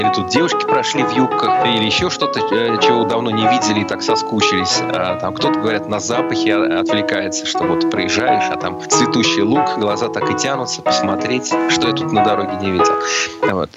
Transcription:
0.00 0.91 F#2 medium
0.00 0.92 A3 medium
0.00 0.93 B3 medium
0.00 0.34 F#4 medium
0.35 0.51 B4 medium
0.52 0.67 G#4 medium
0.68 0.98 A4 medium
0.93 1.56 G#2 medium
0.93 1.55 E3 medium
0.98 1.59 B3 medium
0.98 1.15 G#4 medium
1.16 1.31 A4 medium
1.31 1.46 G#4 medium
1.47 1.62 F#4 medium
1.55 2.78 C#3 medium
1.55 2.78 F3 soft
1.60 2.81 B3 medium
1.60 1.91 A4 medium
1.92 2.21 G#4 medium
2.21 2.37 C#5 medium
2.38 2.51 A4 medium
2.52 2.68 B4 medium
2.68 2.82 G#4 medium
2.77 3.41 F#2 medium
2.77 3.40 F#3 medium
2.81 3.42 C#4 soft
2.81 3.29 A4 medium
3.32 3.47 G#4 medium
3.39 4.68 A2 medium
3.39 4.69 F#3 medium
3.44 4.70 C#4 soft
3.44 3.61 F#4 medium
3.61 3.76 D#4 medium
3.76 4.08 E4 medium
4.08 4.40 A4 medium
4.41 4.58 G#4 medium
4.60 4.75 F#4 medium
4.70 5.40 B2 medium
4.70 5.41 A3 soft
4.74 4.92 B3 soft
4.74 4.93 E4 medium
4.93 5.10 C#4 medium
5.09 5.43 D#4 medium
5.39 6.09 E3 medium
5.39 6.11 G#3 soft
5.43 6.13 B3 soft
5.43 6.15 D#4 medium
6.10 7.53 E3 soft
6.10 7.54 G#3 soft
6.15 6.89 B3 soft
6.15 6.89 E4 medium
6.89 7.49 B3 medium
6.89 7.50 D#4 medium
7.54 7.61 F#4 soft
7.62 7.86 E3 medium
7.62 8.24 B3 medium
7.62 8.25 E4 medium
7.96 8.19 G#3 medium
8.27 8.52 F#3 medium
8.27 8.89 D#4 soft
8.27 8.90 F#4 medium
8.60 8.83 E3 medium
8.92 9.15 D#3 medium
8.92 9.52 E4 medium
8.92 9.53 G#4 medium
9.24 9.47 E3 medium
9.55 9.79 F#3 medium
9.55 10.18 F#4 medium
9.55 10.18 A4 medium
9.89 10.13 E3 medium
10.21 10.44 D#3 medium
10.21 10.82 F#4 medium
10.21 10.83 B4 medium
10.54 10.77 E3 medium
10.86 11.10 F#3 medium
10.86 11.47 B3 medium
10.86 11.49 D#4 medium
11.19 11.42 G#3 medium
11.51 11.67 G#3 medium
11.51 12.12 B3 medium
11.51 12.13 E4 medium
11.69 11.84 E3 medium
11.84 11.99 C#3 medium
12.01 12.16 D#3 medium
12.16 12.32 E3 medium
12.16 12.77 D#4 medium
12.16 12.78 F#4 medium
12.33 12.47 F#3 medium
12.48 12.63 G#3 medium
12.64 12.79 A3 medium
12.79 13.26 B3 medium
12.79 13.40 E4 medium
12.79 13.40 G#4 loud
13.43 13.50 E3 medium
13.43 13.50 G#4 medium
13.43 13.50 B4 loud

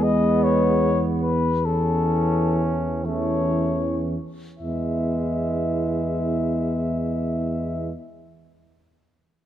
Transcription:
0.00 4.16 E2 medium
0.00 1.35 G#3 medium
0.00 1.49 B3 medium
0.00 0.45 D#5 medium
0.05 1.33 B3 medium
0.43 1.05 C#5 medium
1.22 1.67 B4 medium
1.65 3.01 E3 soft
1.65 3.06 C#4 medium
1.65 3.02 C#4 soft
1.65 2.70 A4 medium
3.04 4.17 E3 soft
3.04 3.82 A3 soft
3.04 4.16 C#4 soft
3.04 4.05 C#5 medium
4.59 7.92 E2 soft
4.59 7.91 G#3 soft
4.59 7.91 B3 soft
4.59 7.90 E4 soft
4.59 7.90 E5 soft

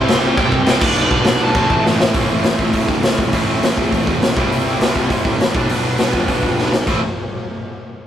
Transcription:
0.00 0.66 C3 medium
0.00 0.67 G3 loud
0.00 0.68 C4 loud
0.00 0.68 E4 loud
0.00 0.40 C5 medium
0.08 0.19 C2 loud
0.08 snare loud
0.08 crash medium
0.24 0.34 C2 loud
0.37 0.48 C2 medium
0.37 0.84 G5 loud
0.37 kick loud
0.37 crash medium
0.52 0.62 C2 loud
0.52 kick medium
0.66 0.78 C2 loud
0.66 0.81 C3 medium
0.66 0.81 G3 medium
0.66 0.82 C4 medium
0.66 0.83 E4 loud
0.66 snare loud
0.66 crash medium
0.81 0.91 B1 medium
0.81 1.54 B2 loud
0.81 1.55 G3 medium
0.81 1.56 B3 loud
0.81 1.56 D4 loud
0.81 0.96 D5 medium
0.81 kick loud
0.81 crash loud
0.96 1.07 B1 loud
0.96 1.43 D5 medium
0.96 crash medium
1.11 1.21 B1 loud
1.11 kick medium
1.25 1.37 B1 medium
1.25 snare loud
1.25 crash medium
1.42 1.51 B1 medium
1.42 1.83 A5 medium
1.55 1.65 A1 loud
1.55 2.13 A2 medium
1.55 2.14 E3 loud
1.55 2.14 A3 loud
1.55 2.15 C4 medium
1.55 2.15 E4 loud
1.55 kick loud
1.55 crash medium
1.70 1.80 A1 medium
1.70 kick medium
1.85 2.05 A1 loud
1.85 snare medium
2.00 snare loud
2.14 2.28 A1 medium
2.14 3.31 A2 medium
2.14 3.33 E3 loud
2.14 3.33 A3 medium
2.14 3.35 C4 medium
2.14 3.35 E4 medium
2.14 kick loud
2.14 open hi-hat medium
2.31 2.44 A1 medium
2.44 2.58 A1 medium
2.44 snare loud
2.44 open hi-hat medium
2.59 2.72 A1 medium
2.59 kick medium
2.73 2.87 A2 medium
2.73 kick medium
2.73 open hi-hat medium
2.88 3.01 G2 medium
2.88 kick medium
3.03 3.30 C2 loud
3.03 snare loud
3.03 open hi-hat medium
3.18 kick medium
3.33 3.59 A1 loud
3.33 4.36 A2 medium
3.33 4.36 E3 medium
3.33 4.37 A3 medium
3.33 4.37 C4 medium
3.33 4.37 E4 medium
3.33 kick medium
3.33 open hi-hat medium
3.62 3.75 A1 medium
3.62 snare loud
3.62 open hi-hat medium
3.77 3.91 E2 medium
3.77 kick medium
3.92 4.06 A1 medium
3.92 kick medium
3.92 open hi-hat soft
4.06 4.20 E2 medium
4.06 kick medium
4.21 4.37 B1 medium
4.21 snare loud
4.21 open hi-hat soft
4.37 4.50 C2 medium
4.37 5.54 C3 loud
4.37 5.54 G3 medium
4.37 5.56 C4 medium
4.37 5.56 E4 loud
4.37 kick loud
4.51 4.64 C2 medium
4.51 open hi-hat medium
4.64 4.78 C2 medium
4.80 4.93 C2 medium
4.80 snare loud
4.80 open hi-hat medium
4.95 5.08 C2 medium
4.95 kick medium
5.10 5.23 C3 medium
5.10 kick medium
5.10 open hi-hat medium
5.25 5.38 A2 medium
5.25 kick medium
5.40 5.54 A1 medium
5.40 snare loud
5.40 open hi-hat medium
5.54 5.68 B1 medium
5.54 6.72 B2 medium
5.54 6.73 G3 medium
5.54 6.73 B3 loud
5.54 6.74 D4 medium
5.54 kick loud
5.69 5.96 B1 medium
5.69 open hi-hat medium
5.98 6.13 B1 medium
5.98 snare loud
5.98 open hi-hat medium
6.13 6.27 F2 medium
6.13 kick medium
6.28 6.42 B1 medium
6.28 kick medium
6.28 open hi-hat medium
6.43 6.57 F2 medium
6.43 kick medium
6.58 6.86 B1 medium
6.58 snare medium
6.72 snare medium
6.86 7.01 A1 medium
6.86 7.00 A2 medium
6.86 7.00 E3 medium
6.86 7.00 A3 medium
6.86 7.00 C4 loud
6.86 7.01 E4 medium
6.86 kick loud
6.86 crash medium

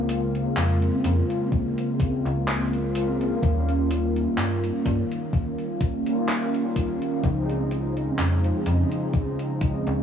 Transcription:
0.00 0.45 C#2 loud
0.00 2.89 C#3 medium
0.00 2.90 G#3 medium
0.00 2.90 A#3 medium
0.00 2.90 C4 medium
0.00 2.91 F4 medium
0.09 closed hi-hat medium
0.35 closed hi-hat soft
0.57 0.90 F2 medium
0.57 clap loud
0.57 closed hi-hat medium
0.82 closed hi-hat soft
1.04 1.21 F2 medium
1.04 closed hi-hat medium
1.30 closed hi-hat soft
1.52 kick loud
1.52 closed hi-hat medium
1.78 closed hi-hat soft
2.00 kick loud
2.00 closed hi-hat medium
2.25 3.31 C#2 loud
2.25 closed hi-hat soft
2.48 clap loud
2.48 closed hi-hat medium
2.73 closed hi-hat soft
2.94 3.22 C#3 medium
2.94 3.22 G#3 medium
2.94 3.22 A#3 medium
2.94 3.23 C4 medium
2.94 3.23 F4 medium
2.94 closed hi-hat loud
3.21 closed hi-hat soft
3.41 4.26 D#2 loud
3.41 6.01 D#3 medium
3.41 6.01 G3 medium
3.41 6.01 A#3 medium
3.41 6.02 C#4 medium
3.41 6.02 F4 medium
3.41 kick loud
3.41 closed hi-hat medium
3.69 closed hi-hat soft
3.91 closed hi-hat medium
4.16 closed hi-hat soft
4.38 4.71 G2 medium
4.38 clap loud
4.38 closed hi-hat medium
4.64 closed hi-hat soft
4.86 5.03 G2 medium
4.86 kick medium
4.86 closed hi-hat medium
5.12 closed hi-hat soft
5.33 kick loud
5.33 closed hi-hat medium
5.59 closed hi-hat soft
5.81 kick loud
5.81 closed hi-hat medium
6.06 7.18 D#3 medium
6.06 7.18 G3 medium
6.06 7.19 A#3 medium
6.06 7.19 C#4 medium
6.06 7.19 F4 loud
6.06 closed hi-hat soft
6.29 clap loud
6.29 closed hi-hat medium
6.54 closed hi-hat soft
6.76 kick medium
6.76 closed hi-hat medium
7.02 closed hi-hat soft
7.22 8.07 C#2 loud
7.22 10.03 C#3 medium
7.22 10.03 F3 medium
7.22 10.03 G#3 medium
7.22 10.03 C4 medium
7.22 10.03 D#4 medium
7.22 kick loud
7.22 closed hi-hat medium
7.49 closed hi-hat soft
7.71 closed hi-hat medium
7.97 closed hi-hat soft
8.19 8.51 F2 medium
8.19 clap loud
8.19 closed hi-hat medium
8.44 closed hi-hat soft
8.66 8.83 F2 medium
8.66 closed hi-hat medium
8.92 closed hi-hat soft
9.14 kick loud
9.14 closed hi-hat medium
9.39 closed hi-hat soft
9.61 kick loud
9.61 closed hi-hat medium
9.87 10.03 C#2 loud
9.87 closed hi-hat soft

